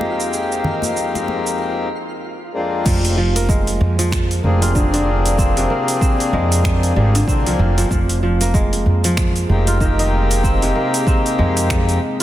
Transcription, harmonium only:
0.00 1.87 F2 medium
0.00 1.87 G#3 medium
0.00 1.88 A#3 medium
0.00 1.88 C4 medium
0.00 1.88 D#4 medium
0.00 1.89 G4 loud
2.53 3.17 F2 medium
2.53 3.17 G#3 medium
2.53 3.17 A#3 medium
2.53 3.17 C4 medium
2.53 3.18 D4 medium
2.53 3.18 F4 medium
4.42 4.71 F3 medium
4.42 4.72 A#3 medium
4.42 4.72 C4 medium
4.42 4.72 D4 medium
4.42 4.73 G#4 medium
4.73 6.92 F3 loud
4.73 6.92 A#3 loud
4.73 6.93 C4 loud
4.73 6.93 D4 medium
4.77 6.94 G#4 loud
6.95 7.24 F3 medium
6.95 7.25 A#3 medium
6.95 7.25 C4 medium
6.95 7.25 D4 medium
6.95 7.25 G#4 loud
7.26 7.89 F3 loud
7.26 7.89 A#3 medium
7.26 7.89 C4 medium
7.26 7.90 D4 medium
7.26 7.90 G#5 loud
9.48 9.77 G#3 medium
9.48 9.77 A#3 medium
9.48 9.78 C4 medium
9.48 9.78 D#4 medium
9.48 9.78 G4 medium
9.79 11.98 G#3 loud
9.79 11.98 A#3 medium
9.79 11.99 C4 medium
9.79 11.99 D#4 medium
9.83 12.00 G4 loud

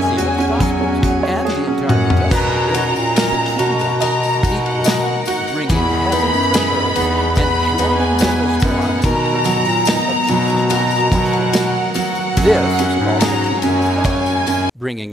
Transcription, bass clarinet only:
0.00 0.14 F#2 medium
0.18 1.58 E2 medium
1.89 2.28 F#2 medium
2.32 2.91 B2 loud
2.95 3.55 A#2 medium
3.59 4.39 B2 medium
4.43 5.24 B2 loud
5.70 6.29 E2 loud
6.32 6.91 F#2 medium
6.95 7.74 E2 loud
7.78 8.58 E2 loud
8.63 9.01 F#2 medium
9.04 9.62 B2 loud
9.67 10.00 A#2 medium
10.29 11.08 B2 loud
11.12 11.91 B2 loud
12.38 12.96 F#2 loud
12.99 13.58 G#2 medium
13.63 14.43 F#2 loud
14.47 14.70 F#2 medium

